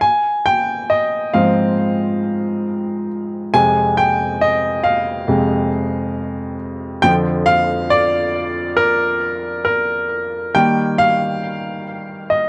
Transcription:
0.01 G#5
0.46 G5
0.90 D#5
1.33 G#2 F3 C4 F5
3.54 F2 C3 G#3 G#5
3.97 G5
4.41 D#5
4.84 F5
5.28 F2 C3 G#3
7.02 F2 D3 F3 G5
7.46 F5
7.90 D5
8.77 A#4
9.65 A#4
10.55 D#3 G3 A#3 G5
10.98 F5
12.30 D#5

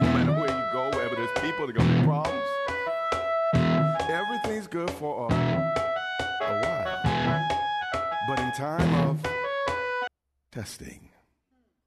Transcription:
0.02 E2 B2 E3 E5, cajon bass, cajon slap
0.29 E5
0.48 cajon slap
0.93 C#5, cajon slap
1.19 B4
1.36 cajon slap
1.78 E2 B2 E3, cajon bass, cajon slap
2.25 C#5, cajon slap
2.67 B4, cajon slap
2.89 E5
3.12 cajon slap
3.53 E2 B2 E3 E5, cajon bass, cajon slap
3.97 G#5, cajon slap
4.44 cajon slap
4.88 cajon slap
5.29 E2 B2 E3 E5, cajon bass, cajon slap
5.76 cajon slap
5.97 F#5
6.19 cajon slap
6.41 G#4 C#5 E5
6.63 cajon slap
6.86 C#5 F#5
7.05 E2 B2 E3 G#5, cajon bass, cajon slap
7.26 B4 E5 G#5
7.50 cajon slap
7.83 F#5
7.93 E5, cajon slap
8.14 G#5
8.37 cajon slap
8.79 E2 B2 E3, cajon bass, cajon slap
9.24 B4, cajon slap
9.46 C#5
9.68 B4, cajon slap
10.04 F#5

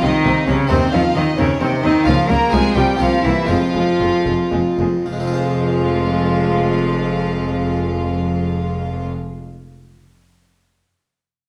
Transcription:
Already playing: C4 D#4
0.02 C2 C3 D#3 C4 D#4 D#5
0.25 C2 C3 C4
0.47 C2 C3 C#3 C4 C#4 C#5
0.67 D#2 C3 D#3 C4 D#4 C5
0.92 D#2 D#3 F3 C4 F4 F5
1.15 D#2 D#3 C4 D#4 D#5
1.38 D#2 C#3 D#3 C4 C#4 C#5
1.61 D#2 C3 D#3 C4 C5
1.83 D#2 D#3 C4 D#4 D#5
2.04 C#2 C#3 F3 A#3 F4 F5
2.29 C#2 C#3 A#3 A#4 A#5
2.50 C2 C3 F3 G#3 C4 F4 G#4 G#5
2.76 C2 C3 F3 G3 G4 G5
2.97 C2 C3 F3 A#3 C4 F4 G4 F5
3.01 C3
3.24 C2 C3 E3 A#3 E4 E5
3.45 G#3 C4 F4
3.49 F1 F2 F3 G#3 F4 F5
3.75 F1 F2 G#3
4.00 F1 F2 G#3
4.26 F1 F2 G#3
4.52 F1 F2 G#3
4.79 F1 F2 G#3
5.06 F1 F2 F3 G#3 F4 F5
5.13 G#3
5.20 C4
5.27 F4
5.34 C5

